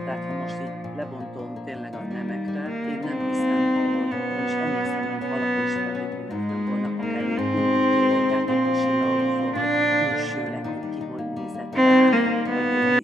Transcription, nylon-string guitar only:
0.00 0.83 A#2 medium
0.00 1.01 F3 soft
0.12 0.48 A#3 soft
0.30 0.65 D4 medium
0.48 1.20 A#3 soft
0.67 1.38 D4 medium
0.84 2.01 A#2 medium
1.02 2.01 F3 soft
1.20 1.56 A#3 soft
1.39 1.73 D4 medium
1.56 2.28 A#3 soft
1.74 1.93 D4 soft
1.93 3.01 D#3 medium
1.93 2.64 D#4 soft
2.11 2.47 G3 soft
2.29 2.83 A#3 soft
2.48 3.19 G3 medium
2.66 3.02 D#4 soft
2.84 3.37 A#3 soft
3.02 4.11 D#3 medium
3.02 3.75 D#4 medium
3.20 3.56 G3 soft
3.38 3.93 A#3 soft
3.57 4.19 G3 medium
3.76 4.12 D#4 medium
3.94 4.19 A#3 soft
4.11 5.20 B2 medium
4.11 4.83 C#4 medium
4.31 4.66 F#3 soft
4.49 5.02 B3 soft
4.67 5.38 F#3 medium
4.85 5.21 C#4 medium
5.03 5.56 B3 medium
5.21 6.30 B2 medium
5.21 5.94 C#4 medium
5.40 5.75 F#3 soft
5.58 6.11 B3 soft
5.76 6.38 F#3 medium
5.95 6.31 C#4 medium
6.12 6.37 B3 medium
6.31 7.37 G#2 medium
6.31 7.01 D#4 soft
6.49 7.56 G#3 soft
6.67 7.19 C4 soft
6.85 7.92 D#3 medium
7.03 7.38 D#4 medium
7.20 7.74 C4 medium
7.38 8.47 G#2 medium
7.38 8.10 D#4 medium
7.57 8.55 G#3 medium
7.75 8.29 C4 medium
7.93 8.55 D#3 medium
8.11 8.48 D#4 medium
8.30 8.55 C4 medium
8.48 9.54 A#2 medium
8.48 9.18 D4 soft
8.65 9.73 F3 medium
8.83 9.38 A#3 soft
9.02 10.09 D3 medium
9.19 9.55 D4 medium
9.39 9.91 A#3 medium
9.55 10.72 A#2 medium
9.55 10.27 D4 medium
9.74 10.73 F3 medium
9.91 10.46 A#3 soft
10.10 10.64 D3 medium
10.28 10.65 D4 medium
10.46 11.18 A#3 medium
10.64 11.71 D#3 medium
10.64 11.00 D#4 medium
10.83 11.35 G3 medium
11.01 11.72 D#4 medium
11.18 11.53 A#3 medium
11.36 11.89 G3 medium
11.54 12.25 A#3 medium
11.73 12.82 D#3 medium
11.73 12.06 D#4 medium
11.91 12.44 G3 medium
12.08 12.82 D#4 medium
12.26 12.62 A#3 medium
12.45 12.90 G3 medium
12.63 12.90 A#3 soft
12.82 12.99 B2 medium
12.82 12.99 C#4 medium

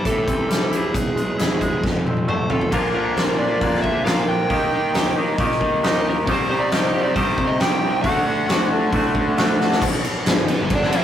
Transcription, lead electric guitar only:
0.06 0.75 A4 medium
0.76 1.81 G#4 medium
2.29 2.51 C5 medium
2.51 2.71 A4 medium
2.74 2.94 A#4 medium
2.95 3.36 A#4 medium
3.38 3.82 D5 medium
3.82 4.04 E5 medium
4.05 4.28 F5 medium
4.28 5.13 G5 loud
5.87 6.08 D#5 medium
6.09 6.14 A#4 medium
6.32 6.50 C5 medium
6.51 6.61 C5 medium
6.60 6.72 D5 medium
6.73 7.02 D#5 medium
7.03 7.14 D5 medium
7.14 7.49 C5 medium
7.47 7.60 D#5 loud
7.60 8.02 G5 loud
8.03 8.66 F#5 medium
10.50 10.70 B3 medium
10.50 10.73 B4 medium
10.73 10.93 D4 medium
10.73 10.94 D5 loud
10.96 11.04 E4 medium
10.96 11.04 E5 loud

